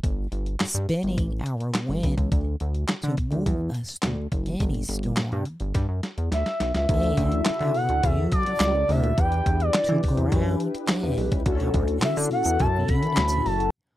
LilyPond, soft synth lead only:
\new Staff \with { instrumentName = "Soft synth lead" } { \time 4/4 \key d \major \tempo 4 = 105 r1 | r1 | r2. e''8. e''16~ | e''4. fis''8 e''8 d''4 e''8 |
g''8. d''4 r2 r16 | r4 e''8 fis''8 a''8 b''4 a''8 | }